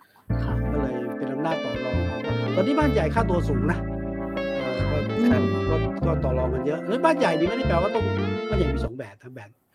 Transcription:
0.29 A#1 A#2 A3 C4 D4 F4
0.50 A#1, muted clean electric guitar stroke
0.65 A#2 A3 D4 F4
0.85 muted clean electric guitar stroke
1.21 muted clean electric guitar stroke
1.52 D5
1.57 muted clean electric guitar stroke
1.73 C5, muted clean electric guitar stroke, muted fingered electric bass stroke
1.93 F2 A#2 A3 D4 F4
2.09 muted clean electric guitar stroke
2.24 A#4
2.29 A#2
2.45 A#2 A3 D4 F4 A4
2.65 muted clean electric guitar stroke
2.80 D2, muted clean electric guitar stroke
3.00 A3 D4 F4
3.16 A1 A2 G3 C#4 E4
3.36 A1, muted clean electric guitar stroke
3.52 A2 G3 C#4 E4
3.72 muted clean electric guitar stroke
4.08 muted clean electric guitar stroke
4.37 C#5
4.43 muted clean electric guitar stroke
4.59 C5, muted clean electric guitar stroke
4.79 G1 A2 G3 C#4 E4
4.95 A2
5.09 A4
5.15 muted fingered electric bass stroke
5.30 G2 A2 G3 C#4 E4 G4
5.50 muted clean electric guitar stroke
5.66 A1, muted clean electric guitar stroke
5.86 G3 C#4 E4, muted fingered electric bass stroke
6.01 D2 D3 F3 C4 E4 F4 A4
6.22 D2, muted clean electric guitar stroke
6.38 D3 C4 F4 A4
6.58 muted clean electric guitar stroke
6.93 muted clean electric guitar stroke
7.24 D5
7.29 muted clean electric guitar stroke
7.45 A3 A#3 F4 C5, muted fingered electric bass stroke, muted clean electric guitar stroke
7.65 D2 G3 D4 F4 A#4
7.81 muted clean electric guitar stroke
7.94 A#4
8.00 G2
8.16 G3 D4 F4 A4 A#4
8.36 muted clean electric guitar stroke
8.52 C2, muted clean electric guitar stroke
8.71 D4 F4 A#4

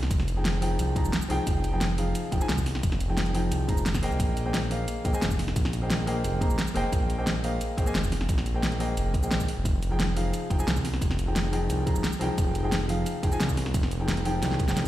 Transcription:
0.03 snare
0.11 F1, kick, closed hi-hat, cabasa
0.20 snare
0.28 closed hi-hat, cabasa
0.36 F3 D#4 G#4 G5
0.45 snare, closed hi-hat, cabasa
0.61 F3 D#4 G#4 G5, open hi-hat
0.79 C2, closed hi-hat, cabasa
0.95 F3 D#4 G#4 A#5, kick, closed hi-hat, cabasa
1.05 F1, cabasa
1.13 snare, closed hi-hat, cabasa
1.22 cabasa
1.28 C2 F3 D#4 G#4 G5, open hi-hat
1.47 F1, kick, closed hi-hat, cabasa
1.64 closed hi-hat, cabasa
1.72 F3 D#4 G#4 G5
1.81 snare, closed hi-hat, cabasa
1.98 F3 D#4 G#4 F5, open hi-hat
2.15 closed hi-hat, cabasa
2.31 F1 F3 D#4 G#4 G5, kick, closed hi-hat, cabasa
2.40 F3 D#4 G#4 G#5, cabasa
2.49 C2, snare, closed hi-hat, cabasa
2.58 kick, cabasa
2.66 snare, open hi-hat
2.75 snare
2.83 F1, kick, closed hi-hat, cabasa
2.92 snare
3.00 closed hi-hat, cabasa
3.08 F3 D#4 G#4 G5
3.17 snare, closed hi-hat, cabasa
3.26 closed hi-hat
3.34 F3 D#4 G#4 G5, open hi-hat
3.52 C2, closed hi-hat, cabasa
3.68 F1 F3 D#4 G#4 A#5, kick, closed hi-hat, cabasa
3.77 cabasa
3.86 snare, closed hi-hat, cabasa
3.94 kick, snare, closed hi-hat, cabasa
4.01 A#3 G#4 C5 D#5 G5, open hi-hat
4.12 C2, cabasa
4.20 A#1, kick, closed hi-hat, cabasa
4.37 closed hi-hat, cabasa
4.45 A#3 G#4 C5 D#5 G5
4.54 snare, closed hi-hat, cabasa
4.70 A#3 G#4 C5 D#5 F5, open hi-hat
4.88 closed hi-hat, cabasa
5.04 A#1 A#3 G#4 C5 D#5 G5, kick, closed hi-hat, cabasa
5.13 A#3 G#4 C5 D#5 G#5, cabasa
5.22 F1, snare, closed hi-hat, cabasa
5.31 kick, cabasa
5.39 snare, open hi-hat
5.48 snare
5.56 A#1, kick, closed hi-hat, cabasa
5.65 snare
5.73 closed hi-hat, cabasa
5.81 A#3 G#4 C5 D#5 G5
5.90 snare, closed hi-hat, cabasa
6.07 A#3 G#4 C5 D#5 G5, open hi-hat
6.24 F1, closed hi-hat, cabasa
6.41 A#3 G#4 C5 D#5 A#5, kick, closed hi-hat, cabasa
6.50 A#1, cabasa
6.59 snare, closed hi-hat, cabasa
6.67 cabasa
6.74 F1 A#3 G#4 C5 D#5 G5, open hi-hat
6.92 A#1, kick, closed hi-hat, cabasa
7.10 closed hi-hat, cabasa
7.18 A#3 G#4 C5 D#5 G5
7.27 snare, closed hi-hat, cabasa
7.43 A#3 G#4 C5 D#5 F5, open hi-hat
7.61 closed hi-hat, cabasa
7.77 A#1 A#3 G#4 C5 D#5 G5, kick, closed hi-hat, cabasa
7.86 A#3 G#4 C5 D#5 G#5, cabasa
7.95 F1, snare, closed hi-hat, cabasa
8.04 kick, cabasa
8.12 snare, open hi-hat
8.21 snare
8.29 A#1, kick, closed hi-hat, cabasa
8.38 snare
8.46 closed hi-hat, cabasa
8.54 A#3 G#4 C5 D#5 G5
8.63 snare, closed hi-hat, cabasa
8.72 closed hi-hat
8.79 A#3 G#4 C5 D#5 G5, open hi-hat
8.97 F1, closed hi-hat, cabasa
9.14 A#1, kick, closed hi-hat, cabasa
9.22 A#3 G#4 C5 D#5 G5, cabasa
9.31 snare, closed hi-hat, cabasa
9.40 kick, cabasa
9.48 open hi-hat
9.57 F1
9.65 F1, kick, closed hi-hat, cabasa
9.83 closed hi-hat, cabasa
9.90 F3 D#4 G#4 G5
10.00 snare, closed hi-hat, cabasa
10.16 F3 D#4 G#4 F5, open hi-hat
10.34 closed hi-hat, cabasa
10.50 F1 F3 D#4 G#4 G5, kick, closed hi-hat, cabasa
10.59 F3 D#4 G#4 G#5, cabasa
10.67 C2, snare, closed hi-hat, cabasa
10.76 kick, cabasa
10.85 snare, open hi-hat
10.94 snare
11.01 F1, kick, closed hi-hat, cabasa
11.11 snare
11.19 closed hi-hat, cabasa
11.27 F3 D#4 G#4 G5
11.36 snare, closed hi-hat, cabasa
11.52 F3 D#4 G#4 G5, open hi-hat
11.70 C2, closed hi-hat, cabasa
11.86 F3 D#4 G#4 A#5, kick, closed hi-hat, cabasa
11.96 F1, cabasa
12.04 snare, closed hi-hat, cabasa
12.13 cabasa
12.19 C2 F3 D#4 G#4 G5, open hi-hat
12.38 F1, kick, closed hi-hat, cabasa
12.55 closed hi-hat, cabasa
12.63 F3 D#4 G#4 G5
12.72 snare, closed hi-hat, cabasa
12.88 F3 D#4 G#4 F5, open hi-hat
13.06 closed hi-hat, cabasa
13.22 F1 F3 D#4 G#4 G5, kick, closed hi-hat, cabasa
13.31 F3 D#4 G#4 G#5, cabasa
13.40 C2, snare, closed hi-hat, cabasa
13.49 kick, cabasa
13.57 snare, open hi-hat
13.66 snare
13.74 F1, kick, closed hi-hat, cabasa
13.83 snare
13.91 closed hi-hat, cabasa
13.99 F3 D#4 G#4 G5
14.08 snare, closed hi-hat, cabasa
14.17 closed hi-hat
14.25 F3 D#4 G#4 G5, open hi-hat
14.42 C2, snare, closed hi-hat, cabasa
14.51 snare
14.59 kick, closed hi-hat, cabasa
14.67 F1 F3 D#4 G#4 G5, snare, cabasa
14.76 C2, snare, closed hi-hat, cabasa

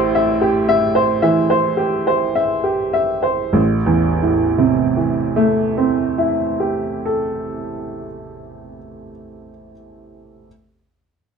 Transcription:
Already playing: A1 A2 G4 C5 E5
0.15 E5
0.41 G4
0.69 E5
0.95 C5
1.22 E3 E5
1.50 C5
1.77 G4
2.07 C5
2.35 E5
2.64 G4
2.93 E5
3.23 C5
3.53 A1
3.86 E2
4.22 A2
4.58 C3
4.97 E3
5.36 A3
5.78 C4
6.18 E4
6.60 G4
7.05 A4

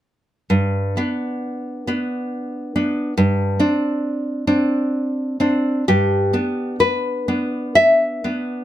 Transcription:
0.50 G2
0.97 B3 D4
1.87 B3 D4
2.76 B3 D4
3.18 G2
3.60 C4 D4
4.47 C4 D4
5.40 C4 D4
5.88 G2 G4
6.33 B3 D4
6.80 B4
7.28 B3 D4
7.75 E5
8.24 B3 D4

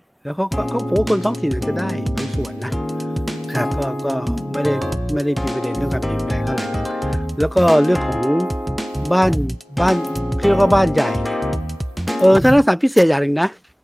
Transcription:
0.51 A#2 C4 C#4 F4 G#4, kick, closed hi-hat
0.68 closed hi-hat
0.79 closed hi-hat
0.96 kick, closed hi-hat
1.07 snare, closed hi-hat
1.24 closed hi-hat
1.35 closed hi-hat
1.51 kick, closed hi-hat
1.61 G#2 A#3 C4 D#4 G4, closed hi-hat
1.79 closed hi-hat
1.89 closed hi-hat
2.06 kick, closed hi-hat
2.18 snare, closed hi-hat
2.34 kick, closed hi-hat
2.45 closed hi-hat
2.62 closed hi-hat
2.72 D#3 A#3 C#4 F4 G#4, kick, closed hi-hat
2.89 closed hi-hat
3.00 closed hi-hat
3.16 kick, closed hi-hat
3.28 snare, closed hi-hat
3.44 closed hi-hat
3.54 C#3 C4 D#4 F4 G#4, closed hi-hat
3.71 kick, closed hi-hat
3.82 closed hi-hat
3.99 closed hi-hat
4.10 closed hi-hat
4.27 kick, closed hi-hat
4.38 closed hi-hat, high tom
4.54 C4 G#4, closed hi-hat, mid tom
4.65 D#4 C5, closed hi-hat, mid tom
4.81 F4 C#5, closed hi-hat, floor tom
4.92 A#1, kick, closed hi-hat
5.09 closed hi-hat
5.20 closed hi-hat
5.36 A#1 C4 C#4 F4 G#4, kick, snare, closed hi-hat
5.47 snare, closed hi-hat
5.64 closed hi-hat
5.75 A#1, closed hi-hat
5.91 kick, closed hi-hat
6.02 G#1 A#3 C4 D#4 G4, closed hi-hat
6.19 closed hi-hat
6.30 G#1 C5 G#5, kick, closed hi-hat
6.47 A#4 G5, closed hi-hat
6.58 G#4 F5, snare, closed hi-hat
6.74 G#2 G4 D#5, kick, closed hi-hat
6.85 D#4 C5, closed hi-hat
7.02 C#2 C4 G#4, closed hi-hat
7.13 D#2, kick, closed hi-hat
7.29 closed hi-hat
7.40 kick, closed hi-hat
7.57 F2, snare, closed hi-hat
7.67 A#3 C#4 F4 G#4, snare, closed hi-hat
7.84 closed hi-hat
7.95 C#2 C4 D#4 F4 G#4, kick, closed hi-hat
8.12 closed hi-hat
8.23 closed hi-hat
8.40 closed hi-hat
8.50 muted fingered electric bass stroke, kick, closed hi-hat
8.67 C2, kick, closed hi-hat
8.78 snare, closed hi-hat
8.95 C#2, closed hi-hat
9.05 closed hi-hat
9.22 G#1, closed hi-hat
9.33 A#1, kick, closed hi-hat
9.50 closed hi-hat
9.61 closed hi-hat
9.77 A#1 C4 C#4 F4 G#4, kick, snare, closed hi-hat
9.88 snare, closed hi-hat
10.05 closed hi-hat
10.15 A#1, closed hi-hat
10.32 kick, closed hi-hat
10.43 G#1 A#3 C4 D#4 G4, closed hi-hat
10.60 closed hi-hat
10.70 G#1, kick, closed hi-hat
10.87 closed hi-hat
10.98 A#3 C4 D#4 F4, snare, closed hi-hat
11.15 G#2, kick, closed hi-hat
11.25 A#3 C4 D#4 G4, closed hi-hat
11.42 C#2, closed hi-hat
11.53 D#2, kick, closed hi-hat
11.69 closed hi-hat
11.80 kick, closed hi-hat
11.97 F2, snare, closed hi-hat
12.07 A#3 C#4 F4 G#4, snare, closed hi-hat
12.24 closed hi-hat
12.35 C4, closed hi-hat

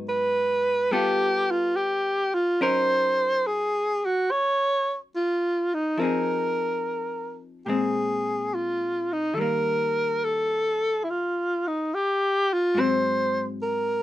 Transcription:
Already playing: G#2 F#3 B3 D#4
0.09 B4
0.91 G3 B3 F4 G4 A4
1.51 F4
1.76 G4
2.35 F4
2.61 F#3 C#4 D#4 A#4 C5
3.47 G#4
4.06 F#4
4.31 C#5
5.16 F4
5.74 D#4
5.97 F3 C4 A#4
6.02 D#4 G#4
7.65 A#2 G#3 G4 G#4
7.70 C4
8.55 F4
9.13 D#4
9.34 D#3 G3 A4
9.40 A#3 A#4
10.24 A4
11.04 E4
11.10 F4
11.67 D#4
11.94 G4
12.53 F4
12.75 G#2 F#3 C4
12.80 C5
13.63 A#4

